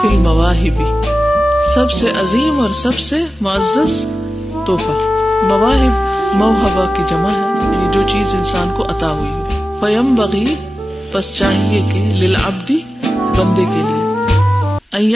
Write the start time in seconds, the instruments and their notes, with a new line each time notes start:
0.03 grand piano G3 B3
0.09 upright bass A1, grand piano C4, brush sweep, snare
0.15 grand piano E4
0.77 muted trumpet A4
1.03 muted trumpet D5, brush sweep, snare, hi-hat pedal
1.35 upright bass C2
1.66 upright bass C#2
1.92 grand piano F#3
1.96 upright bass D2, grand piano A3 C4, brush sweep
2.02 grand piano E4, muted trumpet C5
2.90 brush sweep, snare, hi-hat pedal
3.55 upright bass D2, muted trumpet A4
3.84 upright bass G1, grand piano A3 B3 D4 E4, brush sweep
4.51 muted trumpet E4
4.78 muted trumpet A4, brush sweep, snare, hi-hat pedal
5.71 upright bass B1, brush sweep, snare
5.77 muted trumpet G4
6.19 grand piano F#4
6.35 grand piano B3 D4
6.65 grand piano G4, brush sweep, snare, hi-hat pedal
7.14 grand piano A4
7.29 muted upright bass stroke, snare
7.54 grand piano A3
7.59 upright bass G1, grand piano B3 D4, brush sweep, snare
7.66 grand piano E4
8.54 brush sweep, snare, hi-hat pedal
8.87 upright bass A1
9.19 upright bass F#1
9.49 upright bass D2, brush sweep, snare
10.15 grand piano F#4
10.46 grand piano G4, brush sweep, snare, hi-hat pedal
10.78 grand piano A4
11.11 grand piano B4
11.42 upright bass G2, grand piano A3 B3 D4 E4 G4, brush sweep, snare
12.37 upright bass B2, snare, hi-hat pedal
13.03 grand piano A3 B3 D4 E4 G4, snare
13.16 muted trumpet F#4
13.33 upright bass A2, brush sweep, snare
13.42 muted trumpet E4
13.68 muted trumpet G4
13.84 muted trumpet A4
14.14 muted trumpet A#4
14.28 upright bass G2, snare, hi-hat pedal
14.39 muted trumpet B4
14.63 muted trumpet D4